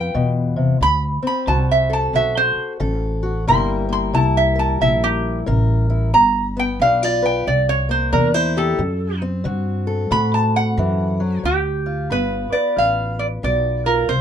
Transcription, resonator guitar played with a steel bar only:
0.00 0.29 G5 medium
0.83 1.04 B5 loud
1.27 1.48 B5 medium
1.48 1.70 A5 medium
1.71 1.92 E5 medium
1.93 2.14 A5 medium
2.16 2.37 E5 medium
2.37 2.72 C5 loud
3.48 3.69 C6 loud
3.93 4.14 C6 medium
4.15 4.36 A5 loud
4.37 4.58 E5 medium
4.59 4.80 A5 medium
4.82 5.02 E5 medium
5.04 5.38 G4 loud
6.14 6.56 A#5 loud
6.59 6.80 G5 loud
6.82 7.02 F5 loud
7.04 7.24 D5 medium
7.26 7.46 G5 medium
7.48 7.68 D5 medium
7.69 7.90 C#5 loud
7.91 8.12 C5 medium
8.13 8.34 A#4 medium
8.34 8.56 C5 medium
8.58 9.21 A4 loud
10.12 10.33 B5 loud
10.34 10.55 A5 medium
10.56 11.42 F#5 loud
11.45 12.13 G4 loud
12.12 12.54 B4 loud
12.52 12.78 D5 medium
12.78 13.21 F5 loud
13.19 13.26 D5 medium
13.44 13.87 D5 medium
13.86 14.11 A#4 medium
14.09 14.21 C5 loud

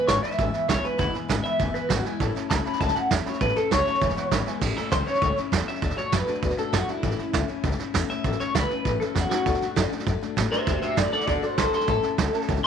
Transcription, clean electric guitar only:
0.07 0.22 C#5 medium
0.23 0.67 E5 loud
0.69 0.84 C#5 loud
0.84 0.99 B4 medium
0.99 1.14 E4 medium
1.44 1.73 E5 loud
1.74 1.89 B4 medium
1.89 2.04 F#4 medium
2.04 2.34 E4 loud
2.50 2.79 B5 loud
2.80 2.95 A5 medium
2.95 3.10 F#5 medium
3.10 3.26 E5 medium
3.26 3.41 C#5 medium
3.41 3.56 B4 medium
3.56 3.71 A4 loud
3.72 4.61 C#5 loud
4.61 4.77 G4 loud
4.77 4.91 A4 loud
4.92 5.06 C5 medium
5.07 5.36 C#5 medium
5.68 5.97 E5 loud
5.98 6.13 C#5 medium
6.13 6.57 B4 medium
6.59 6.73 A4 medium
6.74 6.89 F#4 loud
6.89 7.48 E4 loud
8.10 8.39 E5 medium
8.40 8.55 C#5 loud
8.55 8.99 B4 medium
9.00 9.14 A4 medium
9.15 9.28 F#4 medium
9.30 9.89 F#4 loud
10.52 10.65 C5 loud
10.52 10.66 E5 medium
10.66 10.80 C5 medium
10.66 10.81 E5 medium
10.82 10.97 C5 medium
10.82 10.97 E5 loud
10.97 11.11 A4 medium
10.97 11.11 D5 loud
11.12 11.26 A4 medium
11.12 11.26 D5 medium
11.27 11.41 A4 medium
11.27 11.43 D5 medium
11.43 11.57 A4 medium
11.43 11.57 C5 loud
11.58 11.72 A4 medium
11.58 11.73 C5 medium
11.74 11.87 A4 medium
11.74 11.89 C5 medium
11.89 12.48 A4 loud

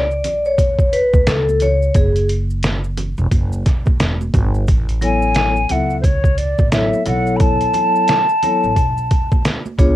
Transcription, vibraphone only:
0.00 0.47 D5 medium
0.46 0.94 C#5 medium
0.93 1.28 B4 medium
1.28 1.62 A4 medium
1.62 1.96 C#5 medium
1.96 2.27 G#4 medium
5.01 5.52 F#3 medium
5.01 5.52 B3 medium
5.01 5.52 E4 medium
5.01 5.53 A4 medium
5.01 5.53 C#5 medium
5.71 5.96 F#3 medium
5.71 5.96 B3 medium
5.71 5.96 E4 medium
5.71 5.97 A4 medium
5.71 5.97 E5 medium
6.72 6.98 F#3 medium
6.72 6.98 B3 medium
6.72 6.98 E4 medium
6.72 6.98 A4 medium
6.72 6.98 C#5 medium
7.06 8.16 F#3 medium
7.06 8.16 B3 medium
7.06 8.16 E4 medium
7.06 8.17 A4 medium
7.06 8.17 C#5 medium
8.43 8.69 F#3 medium
8.43 8.69 B3 medium
8.43 8.69 E4 medium
8.43 8.69 A4 medium
8.43 8.69 C#5 medium
9.78 9.96 B3 medium
9.78 9.96 D4 medium
9.78 9.96 F4 medium
9.78 9.96 G#4 medium
9.78 9.96 C#5 loud

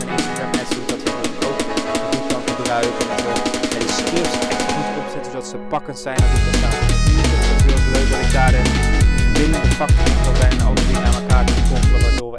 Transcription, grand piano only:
0.09 0.25 E3 medium
0.09 0.25 B3 medium
0.09 0.26 F#4 medium
0.09 0.26 G#4 medium
0.09 0.26 F#5 medium
0.27 0.52 E3 medium
0.27 0.53 B3 medium
0.27 0.53 F#4 medium
0.27 0.53 G#4 medium
0.27 0.54 D#5 medium
1.05 1.13 A3 medium
1.05 1.13 E4 medium
1.05 1.13 G#4 medium
1.05 1.14 B4 medium
1.05 1.14 C#5 medium
1.05 1.14 D#5 loud
1.41 1.66 A3 medium
1.41 1.66 E4 medium
1.41 1.67 G#4 medium
1.41 1.67 B4 medium
1.41 1.67 C#5 medium
1.41 1.68 D#5 loud
1.68 1.83 A3 medium
1.68 1.84 E4 medium
1.68 1.84 G#4 medium
1.68 1.85 B4 medium
1.68 1.85 C#5 medium
1.68 1.85 D#5 medium
1.84 2.45 A3 loud
1.84 2.45 E4 medium
1.84 2.46 G#4 medium
1.84 2.46 B4 medium
1.88 2.47 C#5 medium
1.88 2.47 E5 loud
2.47 2.54 A3 medium
2.47 2.54 E4 medium
2.47 2.55 G#4 medium
2.47 2.55 B4 medium
2.47 2.55 C#5 medium
2.47 2.55 D#5 loud
2.82 3.07 A3 medium
2.82 3.08 E4 medium
2.82 3.08 G#4 medium
2.82 3.08 B4 medium
2.82 3.09 C#5 medium
2.82 3.09 D#5 medium
3.09 3.24 G#3 medium
3.09 3.25 G#4 medium
3.09 3.26 B4 medium
3.09 3.26 D#5 medium
3.09 3.26 F#5 medium
3.25 3.86 G#3 loud
3.25 3.86 G#4 medium
3.25 3.87 B4 medium
3.29 3.88 D#5 medium
3.29 3.89 G#5 loud
3.88 3.95 G#3 medium
3.88 3.96 G#4 medium
3.88 3.96 B4 medium
3.88 3.96 D#5 medium
3.88 3.97 F#5 loud
4.23 4.48 G#3 medium
4.23 4.49 G#4 medium
4.23 4.49 B4 medium
4.23 4.50 D#5 medium
4.23 4.50 F#5 medium
4.50 4.65 G#3 medium
4.50 4.66 G#4 medium
4.50 4.67 B4 medium
4.50 4.67 D#5 medium
4.50 4.67 F#5 loud
4.67 4.76 G#3 loud
4.67 4.77 G#4 medium
4.67 4.77 B4 medium
4.71 4.78 D#5 medium
4.71 4.79 G#5 loud
6.16 6.67 F#3 loud
6.16 6.68 D#4 medium
6.16 6.68 G#4 medium
6.20 6.69 A3 medium
6.20 6.70 F#5 loud
6.70 6.78 F#3 medium
6.70 6.78 D#4 medium
6.70 6.78 G#4 medium
6.70 6.79 A4 medium
6.70 6.79 F#5 loud
7.15 7.30 F#3 medium
7.15 7.31 D#4 medium
7.15 7.32 G#4 medium
7.15 7.32 A4 medium
7.15 7.32 A5 loud
7.31 8.09 F#3 medium
7.31 8.10 D#4 medium
7.31 8.11 G#4 medium
7.31 8.11 A4 medium
7.37 8.12 F#5 medium
8.11 8.19 F#3 medium
8.11 8.19 D#4 medium
8.11 8.19 G#4 medium
8.11 8.20 A4 medium
8.11 8.20 F#5 loud
8.56 8.72 F#3 medium
8.56 8.73 D#4 medium
8.56 8.73 G#4 medium
8.56 8.73 A4 medium
8.56 8.74 A5 loud
8.74 8.99 F#3 medium
8.74 9.00 D#4 medium
8.74 9.00 G#4 medium
8.74 9.00 A4 medium
8.74 9.01 F#5 medium
9.52 9.60 E3 medium
9.52 9.60 E4 medium
9.52 9.61 F#4 medium
9.52 9.61 G#4 medium
9.52 9.61 D#5 loud
9.97 10.12 E3 medium
9.97 10.13 E4 medium
9.97 10.14 F#4 medium
9.97 10.14 G#4 medium
9.97 10.15 F#5 loud
10.13 10.92 E3 medium
10.13 10.92 E4 medium
10.13 10.93 F#4 medium
10.18 10.94 G#4 medium
10.18 10.94 D#5 medium
10.94 11.01 E3 medium
10.94 11.01 E4 medium
10.94 11.02 F#4 medium
10.94 11.02 G#4 medium
10.94 11.02 D#5 loud
11.29 11.35 E3 medium
11.29 11.37 E4 medium
11.29 11.37 F#4 medium
11.29 11.38 G#4 medium
11.29 11.38 E5 medium
11.37 11.81 E3 medium
11.37 11.81 E4 medium
11.37 11.82 F#4 medium
11.41 11.83 G#4 medium
11.41 11.84 F#5 medium

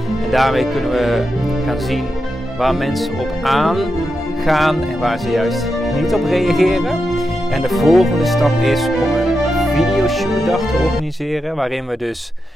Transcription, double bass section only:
0.07 0.88 A1 soft
0.91 1.34 A#1 soft
1.35 2.22 C2 soft
2.23 2.46 C2 soft
2.66 2.74 F2 soft
2.89 2.97 F2 soft
3.09 3.17 F2 soft
3.30 3.38 F2 soft
3.51 3.59 F2 soft
3.72 3.80 F2 soft
3.93 4.01 D2 soft
4.15 4.23 D2 soft
4.37 4.45 D2 soft
4.57 4.65 D2 soft
4.78 4.86 D2 soft
4.99 5.07 D2 soft
5.20 5.28 A#1 soft
5.41 5.49 A#1 soft
5.62 5.70 A#1 soft
5.83 5.91 A#1 soft
6.04 6.12 A#1 soft
6.25 6.33 A#1 soft
6.47 6.55 A1 soft
6.67 6.75 A1 medium
6.88 6.96 A1 soft
7.09 7.17 A1 soft
7.29 7.37 A1 medium
7.50 7.58 A1 medium
7.70 8.90 A#1 medium
8.94 9.75 B1 medium
9.77 10.18 A1 medium
10.19 10.59 G1 medium
10.60 11.00 C2 medium

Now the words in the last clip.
en daarmee kunnen we gaan zien waar mensen op aan gaan en waar ze juist niet op reageren. En de volgende stap is om een videoshootdag te organiseren, waarin we dus